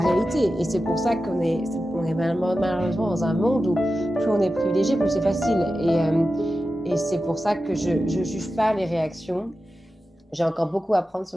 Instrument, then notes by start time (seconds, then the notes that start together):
grand piano
0.04 A1 B4 E5 B5
0.24 E2
0.45 E3
0.66 A3
0.86 C4 A4 E5 A5
1.08 E4
1.31 C4
1.53 A3
1.73 C4
1.94 E4
2.15 C4
2.38 A3
2.57 A1 D5
2.79 A2
2.98 F3
3.20 A3
3.38 D4
3.59 F4
3.76 A4 E5
4.00 F4
4.16 A4 D5
4.39 F4
4.56 D4 C5
4.81 A3
5.00 A1 D5
5.24 E2
5.42 E3 F5
5.66 G#3
5.88 D4 E5
6.15 E4
6.38 G#4
6.65 E4
6.91 G#4 D5
7.22 E4
7.51 D4
7.72 A1
7.79 E2 G#3
7.84 E3
7.89 A3
7.96 C4
8.02 E4
8.06 A4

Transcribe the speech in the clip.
réalité. Et c'est pour ça qu'on est, malheureusement dans un monde où plus on est privilégié, plus c'est facile. Et, euh, c'est pour ça que je ne juge pas les réactions. J'ai encore beaucoup à apprendre sur